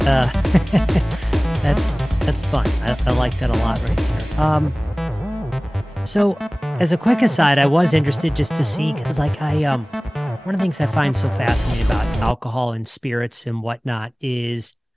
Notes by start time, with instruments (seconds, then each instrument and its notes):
0.01 acid bass A3, kick, snare, closed hi-hat
0.12 sub bass A1, closed hi-hat
0.23 acid bass A2, open hi-hat, ride
0.34 sub bass A1, acid bass G3, closed hi-hat, mid tom
0.45 kick, snare, closed hi-hat
0.56 sub bass A1, acid bass E3, closed hi-hat, mid tom
0.67 open hi-hat, ride
0.78 sub bass A1, acid bass A3, closed hi-hat
0.89 acid bass A2, kick, snare, closed hi-hat
1.00 sub bass A1, acid bass A2, closed hi-hat
1.11 acid bass A3, open hi-hat, ride
1.22 acid bass A1, sub bass A1, closed hi-hat
1.33 acid bass A#2, kick, snare, closed hi-hat
1.44 sub bass A1, acid bass E3, closed hi-hat
1.55 acid bass G2, mid tom, open hi-hat, ride
1.67 sub bass A1, acid bass A3, closed hi-hat
1.77 kick, snare, closed hi-hat
1.89 sub bass A1, acid bass A2, closed hi-hat
1.99 acid bass C3, open hi-hat, ride
2.11 sub bass A1, acid bass A1, closed hi-hat, mid tom
2.21 acid bass G2, kick, snare, closed hi-hat
2.33 sub bass A1, closed hi-hat, mid tom
2.43 acid bass G2, open hi-hat, ride
2.55 sub bass A1, closed hi-hat
2.65 acid bass A3, kick, snare, closed hi-hat
2.77 sub bass A1, closed hi-hat
2.87 acid bass A3, open hi-hat, ride
2.99 sub bass A1, acid bass A1, closed hi-hat
3.09 acid bass D3, kick, snare, closed hi-hat
3.21 sub bass A1, acid bass A2, closed hi-hat
3.31 mid tom, open hi-hat, ride
3.43 sub bass A1, closed hi-hat
3.54 acid bass A3, kick, snare, closed hi-hat
3.65 sub bass A1, closed hi-hat
3.76 acid bass A1, open hi-hat, ride
3.87 sub bass A1, acid bass A3, closed hi-hat, mid tom
3.98 kick, snare, closed hi-hat
4.09 sub bass A1, acid bass A2, closed hi-hat, mid tom
4.20 open hi-hat, ride
4.31 sub bass A1, acid bass A1, closed hi-hat
4.42 acid bass A2, sub drop
4.53 acid bass A2
4.64 acid bass A3
4.75 acid bass A1
4.86 acid bass A#2
4.97 acid bass E3
5.08 acid bass G2
5.19 acid bass A3
5.42 acid bass A2
5.52 acid bass C3
5.64 acid bass A1
5.74 acid bass G2
5.96 acid bass G2
6.18 acid bass A3
6.40 acid bass A3
6.52 acid bass A1
6.62 acid bass D3
6.74 acid bass A2
7.07 acid bass A3
7.29 acid bass A2
7.40 acid bass G3
7.62 acid bass E3
7.84 acid bass A3
7.95 acid bass A2
8.06 acid bass A2
8.17 acid bass A3
8.28 acid bass A1
8.39 acid bass A#2
8.50 acid bass E3
8.61 acid bass G2
8.72 acid bass A3
8.94 acid bass A2
9.05 acid bass C3
9.16 acid bass A1
9.27 acid bass G2
9.49 acid bass G2
9.71 acid bass A3
9.93 acid bass A3
10.05 acid bass A1
10.15 acid bass D3
10.27 acid bass A2
10.59 acid bass A3
10.82 acid bass A2
10.93 acid bass A2
11.04 acid bass G3
11.15 acid bass G2
11.37 acid bass A2
11.48 acid bass A2, synth drone A2 A3, kick, snare, closed hi-hat, crash, impact
11.59 sub bass A1, acid bass A2, closed hi-hat
11.70 acid bass A3, open hi-hat, ride
11.81 sub bass A1, acid bass A1, closed hi-hat
11.92 acid bass A#2, kick, snare, closed hi-hat
12.03 sub bass A1, acid bass E3, closed hi-hat
12.14 acid bass G2, mid tom, open hi-hat, ride
12.25 sub bass A1, acid bass A3, closed hi-hat